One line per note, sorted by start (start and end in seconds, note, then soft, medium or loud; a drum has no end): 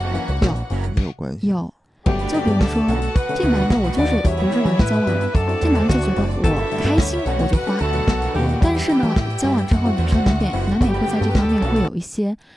0.00 0.17 F#1 loud
0.00 0.96 E3 medium
0.00 0.96 A#3 medium
0.00 0.96 C#4 medium
0.00 0.94 F#4 medium
0.00 0.95 F#4 loud
0.00 0.18 A#4 medium
0.00 0.95 F#5 loud
0.00 closed hi-hat soft
0.05 0.16 F#3 medium
0.05 0.16 C#4 medium
0.05 0.17 E4 medium
0.14 0.28 E3 medium
0.14 0.31 F#3 medium
0.14 0.28 A#3 medium
0.14 0.28 C#4 loud
0.14 0.32 C#4 medium
0.14 closed hi-hat medium
0.18 0.32 E4 medium
0.18 0.31 A#4 medium
0.28 0.38 C#2 medium
0.28 0.34 A#3 soft
0.28 0.34 C#4 soft
0.28 muted clean electric guitar stroke soft
0.28 closed hi-hat soft
0.42 0.61 A#1 medium
0.42 0.56 A#3 medium
0.42 0.56 C#4 medium
0.42 kick loud
0.42 snare loud
0.56 muted clean electric guitar stroke soft
0.56 closed hi-hat medium
0.70 0.89 F#1 medium
0.70 0.90 F#3 medium
0.70 0.83 A#3 medium
0.70 0.83 C#4 medium
0.70 0.86 C#4 medium
0.70 0.86 E4 loud
0.70 0.86 A#4 medium
0.70 open hi-hat medium
0.84 muted clean electric guitar stroke medium
0.84 closed hi-hat medium
0.97 kick loud
0.97 crash medium
2.05 2.26 G1 loud
2.05 2.19 F#3 loud
2.05 2.87 G3 medium
2.05 4.23 A3 medium
2.05 2.20 A3 medium
2.05 5.30 B3 medium
2.05 2.20 B3 loud
2.05 2.87 D4 medium
2.05 2.87 G4 medium
2.05 2.61 G4 medium
2.05 2.86 D5 loud
2.05 muted clean electric guitar stroke soft
2.05 kick loud
2.05 crash loud
2.19 2.33 A3 medium
2.19 2.33 D4 medium
2.19 2.34 F#4 medium
2.19 2.35 B4 medium
2.19 closed hi-hat soft
2.33 2.47 G2 medium
2.33 2.47 D3 medium
2.33 2.49 A3 medium
2.33 2.47 D4 medium
2.33 2.47 F#4 medium
2.33 2.46 B4 medium
2.33 closed hi-hat medium
2.47 2.62 G2 loud
2.47 2.61 F#3 medium
2.47 2.61 A3 medium
2.47 2.61 B3 medium
2.47 muted clean electric guitar stroke soft
2.47 closed hi-hat soft
2.59 2.80 D2 loud
2.59 2.75 G2 medium
2.59 2.75 D3 medium
2.59 3.17 A4 medium
2.59 kick loud
2.59 snare loud
2.75 muted clean electric guitar stroke soft
2.75 closed hi-hat medium
2.87 3.07 B1 loud
2.87 3.02 D3 medium
2.87 4.23 D3 medium
2.87 3.08 A3 medium
2.87 3.01 A3 medium
2.87 3.01 C#4 medium
2.87 3.01 D4 medium
2.87 4.22 F#4 medium
2.87 4.24 F#4 medium
2.87 3.01 F#4 loud
2.87 2.99 B4 medium
2.87 4.22 F#5 loud
2.87 closed hi-hat medium
3.01 3.08 A3 soft
3.01 3.08 C#4 soft
3.01 muted clean electric guitar stroke soft
3.01 closed hi-hat medium
3.15 3.70 B4 loud
3.15 muted clean electric guitar stroke soft
3.15 kick loud
3.15 closed hi-hat medium
3.28 3.42 D3 medium
3.28 3.42 A3 medium
3.28 3.43 C#4 medium
3.28 muted clean electric guitar stroke soft
3.28 closed hi-hat medium
3.42 3.62 D2 medium
3.42 3.57 A3 medium
3.42 3.55 D4 medium
3.42 3.55 F#4 loud
3.42 3.54 B4 medium
3.42 closed hi-hat medium
3.55 3.70 B2 medium
3.55 3.69 A3 medium
3.55 3.69 D4 medium
3.55 3.70 F#4 medium
3.55 3.70 B4 medium
3.55 closed hi-hat medium
3.70 3.90 B1 loud
3.70 3.84 B2 medium
3.70 muted clean electric guitar stroke soft
3.70 kick loud
3.70 snare loud
3.83 3.96 A3 medium
3.83 3.97 D4 medium
3.83 3.97 F#4 medium
3.83 3.98 B4 medium
3.83 closed hi-hat medium
3.97 4.17 D#2 loud
3.97 4.11 D3 medium
3.97 4.13 A3 medium
3.97 4.10 A3 medium
3.97 4.10 C#4 medium
3.97 4.11 D4 medium
3.97 4.10 F#4 medium
3.97 4.09 B4 medium
3.97 4.28 D5 loud
3.97 open hi-hat medium
4.10 4.17 A3 soft
4.10 4.17 C#4 soft
4.10 muted clean electric guitar stroke soft
4.10 closed hi-hat soft
4.24 4.44 E2 loud
4.24 6.41 D3 medium
4.24 5.33 G3 medium
4.24 4.38 G3 loud
4.24 4.38 D4 medium
4.24 5.33 E4 medium
4.24 5.32 E4 loud
4.24 4.38 F#4 loud
4.24 4.82 C#5 loud
4.24 5.31 E5 loud
4.24 muted clean electric guitar stroke medium
4.24 kick loud
4.24 closed hi-hat medium
4.37 4.50 B3 medium
4.37 4.51 D4 medium
4.37 4.52 G4 medium
4.37 4.53 B4 medium
4.37 closed hi-hat soft
4.51 4.65 E3 medium
4.51 4.67 B3 medium
4.51 4.66 D4 medium
4.51 4.65 G4 medium
4.51 4.65 B4 medium
4.51 closed hi-hat medium
4.65 4.75 E3 loud
4.65 4.79 G3 medium
4.65 4.79 D4 medium
4.65 4.79 F#4 medium
4.65 muted clean electric guitar stroke medium
4.65 closed hi-hat soft
4.79 4.99 A2 loud
4.79 4.92 E3 medium
4.79 5.36 B4 loud
4.79 kick loud
4.79 snare loud
4.93 muted clean electric guitar stroke soft
4.93 closed hi-hat medium
5.06 5.26 G2 loud
5.06 5.20 G3 medium
5.06 5.26 B3 medium
5.06 5.19 D4 medium
5.06 5.21 D4 loud
5.06 5.19 F#4 medium
5.06 5.21 G4 loud
5.06 5.20 B4 loud
5.06 closed hi-hat medium
5.20 5.26 D4 soft
5.20 5.26 F#4 soft
5.20 muted clean electric guitar stroke medium
5.20 closed hi-hat medium
5.34 5.54 F#2 loud
5.34 7.24 A3 medium
5.34 6.42 C4 medium
5.34 6.41 D4 medium
5.34 6.42 F#4 medium
5.34 5.88 A4 loud
5.34 6.41 D5 loud
5.34 muted clean electric guitar stroke soft
5.34 kick loud
5.34 closed hi-hat medium
5.47 5.61 C4 medium
5.47 5.61 E4 medium
5.47 5.61 F#4 medium
5.47 muted clean electric guitar stroke medium
5.47 closed hi-hat medium
5.61 5.81 E2 loud
5.61 5.77 A3 medium
5.61 5.76 D4 medium
5.61 5.75 F#4 loud
5.61 5.75 C5 loud
5.61 closed hi-hat medium
5.75 5.88 D3 medium
5.75 5.88 A3 medium
5.75 5.89 D4 medium
5.75 5.89 F#4 medium
5.75 5.89 C5 medium
5.75 closed hi-hat medium
5.88 6.09 D2 loud
5.88 6.02 D3 medium
5.88 6.02 A3 medium
5.88 6.27 F#4 loud
5.88 muted clean electric guitar stroke soft
5.88 kick loud
5.88 snare loud
6.03 6.14 A3 medium
6.03 6.15 D4 medium
6.03 6.15 F#4 medium
6.03 6.16 C5 medium
6.03 closed hi-hat medium
6.16 6.36 F#1 medium
6.16 6.31 A3 medium
6.16 6.30 C4 medium
6.16 6.31 D4 medium
6.16 6.30 E4 medium
6.16 6.30 F#4 medium
6.16 6.30 F#4 loud
6.16 6.29 C5 medium
6.16 open hi-hat medium
6.30 6.36 E4 soft
6.30 6.36 F#4 soft
6.30 muted clean electric guitar stroke medium
6.30 closed hi-hat soft
6.43 6.63 G1 loud
6.43 9.68 B3 medium
6.43 6.57 B3 loud
6.43 7.23 E4 medium
6.43 7.25 F#4 medium
6.43 6.57 F#4 loud
6.43 7.25 G4 medium
6.43 6.99 A4 loud
6.43 6.57 A4 loud
6.43 7.24 E5 loud
6.43 muted clean electric guitar stroke soft
6.43 kick loud
6.43 closed hi-hat medium
6.56 6.71 A3 medium
6.56 6.71 D4 medium
6.56 6.73 F#4 medium
6.56 6.72 B4 medium
6.56 closed hi-hat soft
6.71 6.84 G2 medium
6.71 6.84 D3 medium
6.71 6.87 A3 medium
6.71 6.86 D4 medium
6.71 6.85 F#4 medium
6.71 6.84 B4 medium
6.71 closed hi-hat medium
6.84 6.98 G2 loud
6.84 6.98 B3 medium
6.84 6.98 F#4 medium
6.84 6.98 A4 medium
6.84 muted clean electric guitar stroke soft
6.84 closed hi-hat soft
6.98 7.17 D2 loud
6.98 7.12 G2 medium
6.98 7.12 D3 medium
6.98 7.54 C#5 loud
6.98 kick loud
6.98 snare loud
7.12 muted clean electric guitar stroke soft
7.12 closed hi-hat medium
7.26 7.45 B1 medium
7.26 10.77 D3 medium
7.26 7.45 A3 medium
7.26 8.61 A3 medium
7.26 7.39 C#4 medium
7.26 7.39 D4 medium
7.26 7.41 D4 loud
7.26 8.59 F#4 medium
7.26 8.61 F#4 medium
7.26 7.40 F#4 loud
7.26 7.39 A4 medium
7.26 7.40 B4 loud
7.26 8.59 F#5 loud
7.26 closed hi-hat medium
7.39 7.45 D4 soft
7.39 7.45 A4 soft
7.39 muted clean electric guitar stroke soft
7.39 closed hi-hat medium
7.53 7.82 B4 loud
7.53 muted clean electric guitar stroke soft
7.53 kick loud
7.53 closed hi-hat medium
7.67 7.80 C#4 medium
7.67 7.80 D4 medium
7.67 7.80 A4 medium
7.67 muted clean electric guitar stroke medium
7.67 closed hi-hat medium
7.79 8.00 D2 medium
7.79 7.95 A3 medium
7.79 7.95 D4 loud
7.79 7.94 F#4 loud
7.79 8.34 A4 loud
7.79 closed hi-hat medium
7.83 7.93 B4 loud
7.93 8.06 B2 medium
7.93 8.06 F#3 medium
7.93 8.06 A3 medium
7.93 8.07 D4 medium
7.93 8.07 F#4 medium
7.93 8.08 B4 medium
7.93 closed hi-hat medium
8.07 8.27 B1 loud
8.07 8.20 B2 medium
8.07 8.20 F#3 medium
8.07 muted clean electric guitar stroke soft
8.07 kick loud
8.07 snare loud
8.21 8.33 A3 medium
8.21 8.34 D4 medium
8.21 8.34 F#4 medium
8.21 8.35 B4 medium
8.21 closed hi-hat medium
8.34 8.54 D#2 medium
8.34 8.50 A3 medium
8.34 8.47 C#4 medium
8.34 8.47 D4 medium
8.34 8.50 D4 medium
8.34 8.48 F#4 medium
8.34 8.86 G4 medium
8.34 8.46 A4 medium
8.34 8.48 B4 medium
8.34 open hi-hat medium
8.49 muted clean electric guitar stroke soft
8.49 closed hi-hat soft
8.61 8.81 E2 loud
8.61 8.74 G3 loud
8.61 9.70 G3 medium
8.61 8.75 D4 loud
8.61 9.70 E4 medium
8.61 8.75 F#4 loud
8.61 9.68 G4 loud
8.61 9.68 G5 loud
8.61 muted clean electric guitar stroke soft
8.61 kick loud
8.61 closed hi-hat medium
8.75 8.89 G3 medium
8.75 8.89 D4 medium
8.75 8.90 E4 medium
8.75 8.91 B4 medium
8.75 closed hi-hat soft
8.89 9.02 E3 medium
8.89 9.05 G3 medium
8.89 9.03 D4 medium
8.89 9.03 E4 medium
8.89 9.02 B4 medium
8.89 closed hi-hat medium
9.03 9.13 E3 loud
9.03 9.16 G3 medium
9.03 9.16 D4 medium
9.03 9.16 F#4 medium
9.03 muted clean electric guitar stroke soft
9.03 closed hi-hat soft
9.16 9.35 A2 medium
9.16 9.30 E3 medium
9.16 kick loud
9.16 snare loud
9.30 muted clean electric guitar stroke soft
9.30 closed hi-hat medium
9.44 9.63 G2 medium
9.44 9.57 G3 medium
9.44 9.63 G3 medium
9.44 9.57 D4 medium
9.44 9.57 E4 medium
9.44 9.57 F#4 medium
9.44 9.56 B4 medium
9.44 open hi-hat medium
9.57 9.63 D4 soft
9.57 9.63 F#4 soft
9.57 muted clean electric guitar stroke soft
9.57 closed hi-hat medium
9.70 9.90 F#2 loud
9.70 11.88 A3 medium
9.70 10.79 C4 medium
9.70 10.78 F#4 medium
9.70 10.79 F#4 medium
9.70 10.78 F#5 loud
9.70 muted clean electric guitar stroke medium
9.70 kick loud
9.70 closed hi-hat medium
9.84 9.98 C4 medium
9.84 9.98 E4 medium
9.84 9.98 F#4 medium
9.84 muted clean electric guitar stroke medium
9.84 closed hi-hat soft
9.97 10.18 E2 medium
9.97 10.12 A3 medium
9.97 10.12 D4 medium
9.97 10.11 F#4 medium
9.97 10.10 C5 medium
9.97 closed hi-hat medium
10.11 10.25 D3 medium
10.11 10.25 A3 medium
10.11 10.26 A3 medium
10.11 10.25 D4 soft
10.11 10.26 F#4 medium
10.11 10.26 C5 medium
10.11 kick loud
10.11 snare soft
10.11 closed hi-hat medium
10.26 10.45 D2 loud
10.26 10.39 D3 medium
10.26 10.39 A3 medium
10.26 muted clean electric guitar stroke soft
10.26 kick loud
10.26 snare loud
10.40 muted clean electric guitar stroke soft
10.40 closed hi-hat soft
10.53 10.72 F#1 medium
10.53 10.73 A3 medium
10.53 10.66 C4 medium
10.53 10.67 D4 medium
10.53 10.65 E4 medium
10.53 10.66 F#4 medium
10.53 10.67 F#4 medium
10.53 10.66 C5 medium
10.53 open hi-hat medium
10.67 10.72 E4 soft
10.67 10.72 F#4 soft
10.67 muted clean electric guitar stroke soft
10.67 closed hi-hat soft
10.79 11.00 G1 loud
10.79 11.62 G3 medium
10.79 10.94 B3 loud
10.79 11.62 B3 medium
10.79 10.94 F#4 medium
10.79 11.60 G4 medium
10.79 11.62 G4 medium
10.79 11.31 G4 loud
10.79 10.94 A4 loud
10.79 11.60 G5 loud
10.79 muted clean electric guitar stroke soft
10.79 kick loud
10.79 closed hi-hat medium
10.94 11.06 A3 medium
10.94 11.06 D4 medium
10.94 11.07 F#4 medium
10.94 11.08 B4 medium
10.94 closed hi-hat soft
11.07 11.21 G2 medium
11.07 11.21 D3 medium
11.07 11.23 A3 medium
11.07 11.20 D4 medium
11.07 11.20 F#4 medium
11.07 11.19 B4 medium
11.07 closed hi-hat medium
11.20 11.35 G2 loud
11.20 11.34 B3 medium
11.20 11.35 F#4 medium
11.20 11.35 A4 medium
11.20 muted clean electric guitar stroke soft
11.20 closed hi-hat soft
11.29 11.40 B4 medium
11.35 11.54 D2 loud
11.35 11.48 G2 medium
11.35 11.48 D3 medium
11.35 kick loud
11.35 snare loud
11.39 11.88 A4 loud
11.48 muted clean electric guitar stroke soft
11.48 closed hi-hat soft
11.60 11.81 B1 medium
11.60 11.88 D3 medium
11.60 11.81 A3 medium
11.60 11.88 B3 medium
11.60 11.75 C#4 medium
11.60 11.75 D4 loud
11.60 11.75 D4 medium
11.60 11.75 F#4 loud
11.60 11.88 F#4 medium
11.60 11.75 A4 medium
11.60 11.74 B4 loud
11.60 11.88 F#5 loud
11.60 closed hi-hat medium
11.75 11.82 D4 soft
11.75 11.82 A4 soft
11.75 muted clean electric guitar stroke soft
11.75 closed hi-hat medium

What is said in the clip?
有也有关系。有，就比如说这男的，我就是，比如说两人交往了，这男的就觉得我开心我就花，嗯，但是呢，交往之后女生难免难免会在这方面会有一些